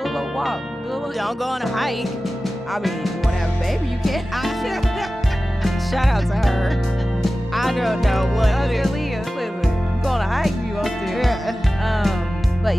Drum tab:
CC |----------------|x---------------|----------------|----------------|
HH |----------------|--x-x-x-x-x-x-x-|x-x-x-x-x-x-x-x-|x-x-x-x-x-x-x-x-|
SD |--------o-ooo-oo|----o-------o---|----o--o----o---|----o--o----o---|
BD |----------------|o-------o-o---o-|o-------o-o-----|o-------o-o---o-|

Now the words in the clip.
a little walk. Do a little. Don't go on a hike. I mean, if you want to have a baby, you can. I, Shout out to her. I don't know what. Okay, Leah, listen, you can go on a hike if you want to. Yeah. Um, but